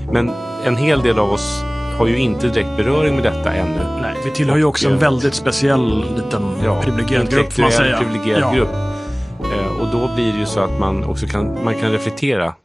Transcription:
Already playing: upright bass C#2, upright piano A2 F#3 C#4 B4 C#5
0.08 upright piano A2 F#3 C#4 A4
0.18 upright piano B4
0.28 tenor saxophone E4
0.93 upright bass B1, upright piano B2 A3 D4 C#5
0.98 tenor saxophone F#4
1.33 tenor saxophone D4
1.98 upright piano B2 D3 A3 C#5
2.04 tenor saxophone B3
2.22 upright bass D2
2.39 tenor saxophone C#4
2.90 upright piano B2 A3 D4 C#5
3.04 upright bass D#2, upright piano D#3 C#4 F4 G4
3.44 tenor saxophone D#4
3.75 upright bass D2, upright piano D3 C4 E4 F#4 B4
3.79 tenor saxophone E4
4.15 tenor saxophone C4
4.81 upright piano C3 D3 E4 F#4 C5
4.85 tenor saxophone B3
4.91 upright piano D5
5.04 upright bass E2
5.20 tenor saxophone A3
5.73 upright piano D3 C4 E4 F#4 A4
5.87 upright bass D2, upright piano C3 D3 E4 F#4 B4, tenor saxophone B3
6.55 upright piano G3 E4, tenor saxophone C#4
6.60 upright bass G1, tenor saxophone D4, upright piano A4 B4
7.17 tenor saxophone B3
7.32 tenor saxophone C#4
7.64 upright piano G3 E4 A4 B4, tenor saxophone D4
7.86 upright bass A1
8.36 upright bass G1
8.55 upright bass F#1, upright piano G3 E4 A4 C#5
8.71 upright bass G1, tenor saxophone D4
9.07 upright bass B1
9.28 upright bass A#1
9.40 upright bass A1, upright piano A2 F#3 C#4 B4
9.44 tenor saxophone F#4
9.79 tenor saxophone E4
10.46 upright piano A2 F#3 C#4 A4, tenor saxophone C#4
10.69 upright bass C#2
11.37 upright piano A2 F#3 C#4 E4
11.56 tenor saxophone C#4

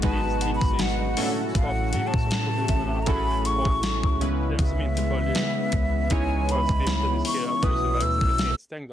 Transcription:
Already playing: steel-string acoustic guitar G#2, analog synth pad B2 G#3 F#4, synth keys G#3 B3 D#4 F#4 B4
0.02 808-style bass G#1, steel-string acoustic guitar F#3 B3 D#4, synth keys G#3 B3 D#4 F#4 B4, flute A5, kick, closed hi-hat
0.41 synth bell F#5, closed hi-hat
0.56 flute B5
0.61 808-style bass G#1, kick
0.79 steel-string acoustic guitar F#3 B3 D#4, flute F#5, snare, closed hi-hat
1.17 steel-string acoustic guitar A2, analog synth pad E3 A3, synth keys A3 C#4 E4 F#4 A4, open hi-hat
1.55 808-style bass A1, steel-string acoustic guitar A2, flute F#5, kick, closed hi-hat
1.93 808-style bass A2, steel-string acoustic guitar F#3, closed hi-hat
2.07 flute A5
2.14 808-style bass A2, kick
2.31 steel-string acoustic guitar C#4, snare, closed hi-hat
2.68 808-style bass A1, synth bell E5, kick, closed hi-hat
3.02 synth keys G#4, flute A#5
3.06 808-style bass A1, steel-string acoustic guitar F#3 C#4 E4, synth keys C#4 E4 F#4 A4, flute B5, kick, closed hi-hat
3.45 flute C#6, closed hi-hat
3.65 808-style bass A1, kick
3.83 steel-string acoustic guitar F#3 C#4 E4, snare, closed hi-hat
4.03 808-style bass C#2, kick
4.21 steel-string acoustic guitar C#3, analog synth pad C#3 E3 B3, synth keys G#3 B3 C#4 E4 B4, closed hi-hat
4.59 808-style bass C#2, steel-string acoustic guitar C#3, flute E5, kick, closed hi-hat
4.97 steel-string acoustic guitar G#3, closed hi-hat
5.35 steel-string acoustic guitar B3, snare, closed hi-hat
5.72 808-style bass C#2, kick, closed hi-hat
6.10 808-style bass C#2, synth keys G#3 C#4 D#4 E4 C#5, steel-string acoustic guitar G#3 B3 E4, flute G#5, kick, closed hi-hat
6.49 flute B5, closed hi-hat
6.69 808-style bass C#2, kick
6.87 steel-string acoustic guitar G#3 B3 E4, snare, closed hi-hat
7.25 flute C#6, open hi-hat
7.47 flute C#6
7.62 808-style bass B1, analog synth pad B2 A3, steel-string acoustic guitar B2, synth keys A3 C#4 E4 F#4 B4, synth bell B4, flute D#6, kick, closed hi-hat
8.00 808-style bass D#2, steel-string acoustic guitar F#3, flute E6, closed hi-hat
8.21 808-style bass B1, kick
8.38 steel-string acoustic guitar A3, snare, closed hi-hat

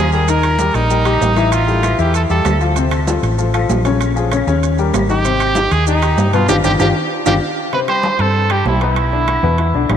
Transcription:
Already playing: fingered electric bass D#2, trumpet G#4
0.12 grand piano G3 G4 A#4, trumpet G#4, maracas
0.28 grand piano D#3 D#4 D#5, trumpet A#4, high conga, high timbale, maracas
0.43 high conga, high timbale, claves, maracas
0.59 grand piano G3 G4 A#4, high conga, low timbale, maracas
0.74 fingered electric bass A#1, trumpet D#4, high timbale, maracas
0.90 grand piano G3 G4 A#4, high conga, maracas
1.05 grand piano G3 G4 A#4, high conga, high timbale, claves, maracas
1.21 fingered electric bass A1, high conga, low timbale, maracas
1.36 grand piano E3 E4 E5, high conga, high timbale, maracas
1.52 trumpet F4, high conga, high timbale, claves, maracas
1.67 grand piano G3 G4 A4, high conga, maracas
1.83 grand piano E3 E4 E5, high conga, high timbale, low timbale, claves, maracas
1.98 fingered electric bass E2, grand piano E3 E4 E5, trumpet G4, high conga, maracas
2.14 trumpet A4, high conga, high timbale, maracas
2.30 fingered electric bass E2, grand piano G3 G4 A4, trumpet A4, high conga, maracas
2.45 fingered electric bass D2, high conga, high timbale, low timbale, claves, maracas
2.61 grand piano F3 F4 A4, maracas
2.76 grand piano C3 C4 C5, high conga, high timbale, maracas
2.91 high conga, high timbale, claves, maracas
3.07 grand piano F3 F4 A4, high conga, low timbale, maracas
3.23 fingered electric bass A1, high timbale, maracas
3.38 grand piano F3 F4 A4, high conga, maracas
3.54 grand piano F3 F4 A4, high conga, high timbale, claves, maracas
3.69 fingered electric bass A#1, high conga, low timbale, maracas
3.85 grand piano C#3 C#4 C#5, high conga, high timbale, maracas
4.00 high conga, high timbale, claves, maracas
4.16 grand piano F3 F4 G#4, high conga, maracas
4.31 grand piano C#3 C#4 C#5, high conga, high timbale, low timbale, claves, maracas
4.47 fingered electric bass D#2, grand piano C#3 C#4 C#5, high conga, maracas
4.63 high conga, high timbale, maracas
4.78 grand piano G3 G4 A#4, high conga, maracas
4.94 fingered electric bass G#1, high conga, high timbale, low timbale, claves, maracas
5.09 grand piano D#3 D#4 G4, trumpet G4, high conga, maracas
5.25 grand piano C3 C4 C5, high conga, high timbale, maracas
5.40 high conga, high timbale, claves, maracas
5.55 grand piano D#3 D#4 G4, high conga, low timbale, maracas
5.71 fingered electric bass D#2, trumpet G#4, high timbale, maracas
5.87 grand piano D#3 D#4 G4, trumpet D#4, high conga, maracas
6.02 grand piano D#3 D#4 G4, high conga, high timbale, claves, maracas
6.18 fingered electric bass G2, high conga, low timbale, maracas
6.33 grand piano B2 B3 B4, trumpet F4, high conga, high timbale, maracas
6.49 fingered electric bass G1, grand piano D4 F4 G4, trumpet G4, low conga, high timbale, claves, maracas
6.64 fingered electric bass G1, grand piano D4 F4 G4, trumpet G4, low conga, high timbale, claves, maracas
6.79 fingered electric bass G1, grand piano D4 F4 G4, trumpet G4, low conga, high timbale, claves, maracas
7.26 fingered electric bass G1, grand piano D4 F4 G4, trumpet G4, low conga, high timbale, claves, maracas
7.73 grand piano C3 C4 C5, trumpet B4, high conga, high timbale
7.88 grand piano G3 G4 G5, trumpet C5, high conga, high timbale, claves
8.03 high conga, low timbale
8.19 fingered electric bass G2, grand piano C4 C5 C6, trumpet A4, high timbale
8.35 high conga
8.50 grand piano G3 G4 G5, trumpet G4, high conga, high timbale, claves
8.65 fingered electric bass B1, trumpet E4, high conga, low timbale
8.81 grand piano B3 B4 B5, trumpet E4, high conga, high timbale
8.96 high conga, high timbale, claves
9.12 grand piano D3 D4 D5, high conga
9.28 high conga, high timbale, low timbale, claves
9.43 fingered electric bass E2, grand piano B2 B3 B4, high conga
9.58 grand piano E3 E4 E5, high conga, high timbale
9.74 fingered electric bass B1, grand piano D3 D4 D5, high conga
9.89 fingered electric bass A1, high conga, high timbale, low timbale, claves

